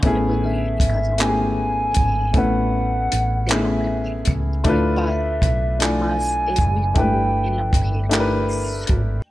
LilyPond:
<<
  \new Staff \with { instrumentName = "Soft synth lead" } { \time 6/8 \key a \major \tempo 4. = 52 r8 e''4 gis''4. | fis''4. e''4 r8 | r8 e''4 gis''4. | g''4. r4. | }
  \new Staff \with { instrumentName = "Grand piano" } { \time 6/8 \key a \major <a b cis' e' gis'>4. <a b cis' e' g' gis'>4. | <a b cis' e' b'>4. <a b cis' e' gis'>4. | <a d' e' f' b'>4. <a d' e' f' d''>4. | <a d' e' g' b'>4. <a d' e' g' bes' b'>4. | }
  \new Staff \with { instrumentName = "Fingered electric bass" } { \clef bass \time 6/8 \key a \major a,,4 gis,,4. gis,,8 | a,,4 a,,4. cis,8 | d,4 b,,4. fis,,8 | g,,4 g,,4. gis,,8 | }
  \new DrumStaff \with { instrumentName = "Drums" } \drummode { \time 6/8 <hh bd>4 <hh bd>8 <hc hh>4 <hh bd>8 | <hh bd>4 hh8 <hc hh>4 <hh bd>8 | <hh bd>4 <hh bd>8 <hc hh>4 <hh bd>8 | <hh bd>4 <hh bd>8 <hc hh>4 <hh bd>8 | }
>>